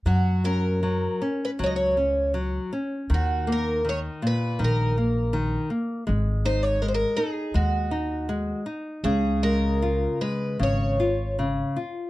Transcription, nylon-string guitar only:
X:1
M:4/4
L:1/8
Q:1/4=80
K:F#
V:1 name="Nylon-string guitar" clef=bass
F, C F, C F, C F, C | D, A, D, A,, D, A, D, A, | G, D G, D G, D G, D | C, G, E G, C, E C, E |]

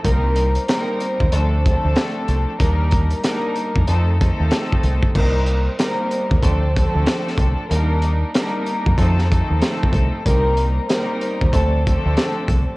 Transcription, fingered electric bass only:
X:1
M:4/4
L:1/16
Q:"Swing 16ths" 1/4=94
K:Cdor
V:1 name="Fingered electric bass" clef=bass
C,,4 z3 E,, D,,3 D,, z2 C,, z | E,,4 z3 F,, F,,3 E,, z2 C,, z | C,,4 z3 E,, D,,3 D,, z2 C,, z | E,,4 z3 F,, F,,3 E,, z2 C,, z |
C,,4 z3 E,, D,,3 D,, z2 C,, z |]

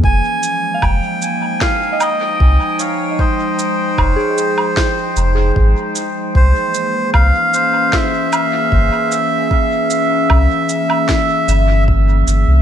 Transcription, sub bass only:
X:1
M:4/4
L:1/16
Q:1/4=76
K:Fm
V:1 name="Sub bass" clef=bass
F,,, z3 F,,, z6 z C,, z3 | z4 F,,, z4 z F,,,2 A,,, z3 | C,, z3 C,, z6 z G,,, z3 | z4 C,, z4 z G,,,4 G,,, C,, |]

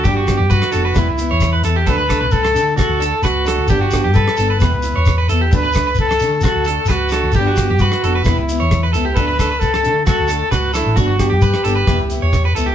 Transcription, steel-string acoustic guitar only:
X:1
M:4/4
L:1/8
Q:1/4=132
K:D
V:1 name="Steel-string acoustic guitar"
[F,B,D] [B,D] z [B,D] [G,B,E] [B,E] z [B,E] | [F,A,D] [A,D] z [A,D] z [A,D] z [A,D] | [F,B,D] [B,D] z [B,D] [G,B,E] [B,E] z [B,E] | [F,A,D] [A,D] z [A,D] z [A,D] z [A,D] |
[F,B,D] [B,D] z [B,D] [G,B,E] [B,E] z [B,E] | [F,A,D] [A,D] z [A,D] z [A,D] z [A,D] | [F,B,D] [B,D] z [B,D] [G,B,E] [B,E] z [B,E] |]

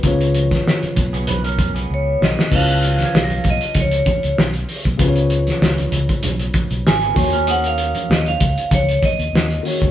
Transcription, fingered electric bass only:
X:1
M:4/4
L:1/16
Q:"Swing 16ths" 1/4=97
K:C#mix
V:1 name="Fingered electric bass" clef=bass
C,,4 z2 B,,,6 C,,2 B,,, z | C,,4 B,,,2 B,,, z C,,2 z C,, B,,,2 z B,,, | C,,4 C,,2 C,, z B,,,2 z B,,, G,,,2 D,,2- | D,,4 D,,2 C,, z C,,2 z D,, D,,2 z C,, |]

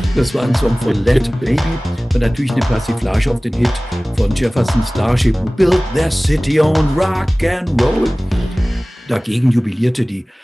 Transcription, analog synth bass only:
X:1
M:4/4
L:1/16
Q:1/4=116
K:Bbm
V:1 name="Analog synth bass" clef=bass
z B,,, z B,, z2 B,, B,,, z B,, z B,,, z2 F,, B,,, | z B,,, z B,, z2 B,, B,,, z B,, z B,,, z2 F,, B,,, | z G,,, z G,, z2 G,, G,,, z G,, z G,,, z2 D,, G,,, | z G,,, z G,, z2 G,, G,,, z G,,, z G,,, z2 G,,, G,,, |
B,,, z B,,,2 z12 |]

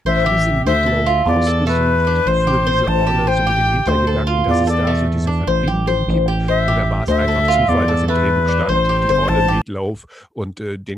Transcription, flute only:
X:1
M:4/4
L:1/8
Q:1/4=150
K:Am
V:1 name="Flute"
e3 e3 d2 | B3 c3 a2 | g3 c2 z d d- | d z6 z |
e3 e3 d2 | B3 c3 a2 |]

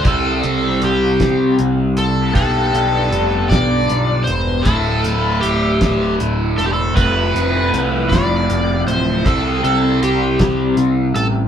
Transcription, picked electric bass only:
X:1
M:6/8
L:1/8
Q:3/8=52
K:C
V:1 name="Picked electric bass" clef=bass
C,, C,, C,, C,, C,, C,, | B,,, B,,, F,,, B,,, B,,, E,,, | D,,, D,,, D,,, D,,, D,,, E,,, | F,,, F,,, C,, F,,, F,,, D,,, |
C,, C,, C,, C,, C,, A,,, |]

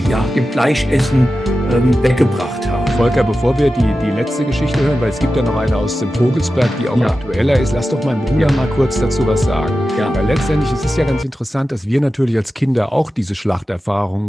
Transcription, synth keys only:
X:1
M:4/4
L:1/16
Q:"Swing 16ths" 1/4=64
K:Gdor
V:1 name="Synth keys"
[G,B,FA]6 [G,B,FG] [G,B,FA]6- [G,B,FA] z2 | [E,CDA]6 [E,CDA] [E,CDA]8- [E,CDA] | [G,B,FA]6 [G,B,FG] [G,B,FA]6- [G,B,FA] z2 |]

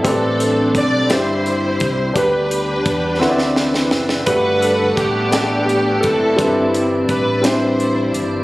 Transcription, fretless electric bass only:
X:1
M:6/8
L:1/8
Q:3/8=57
K:G
V:1 name="Fretless electric bass" clef=bass
A,,,2 B,,, G,,,2 C,, | D,,2 E,, D,,2 F,,, | G,,,2 A,,,3 F,,, | G,,,2 A,,,3 G,,, |]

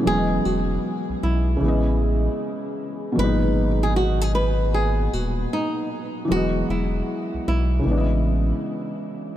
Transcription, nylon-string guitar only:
X:1
M:4/4
L:1/16
Q:"Swing 16ths" 1/4=77
K:G#m
V:1 name="Nylon-string guitar"
G2 F4 E6 z4 | B3 G F G B2 G2 F2 D2 z2 | F2 E4 E6 z4 |]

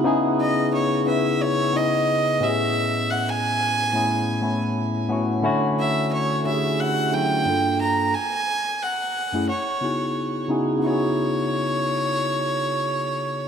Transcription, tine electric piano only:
X:1
M:4/4
L:1/16
Q:"Swing 16ths" 1/4=89
K:C#m
V:1 name="Tine electric piano"
[C,B,DEG]6 [C,B,CEB]4 [C,B,DEG]4 [A,,B,CE=G^G]2- | [A,,B,CE=G^G]6 z [A,,B,CEG]3 [A,,B,CEB]4 [A,,B,CEF]2 | [=D,A,CEF]6 [D,A,CE=G^G]4 [D,F,A,CE]2 [=G,,_B,=D=FA]4 | z6 z [F,,A,CEG] z2 [C,B,DEFG]4 [C,B,DEFG]2 |
[C,B,DEFG]16 |]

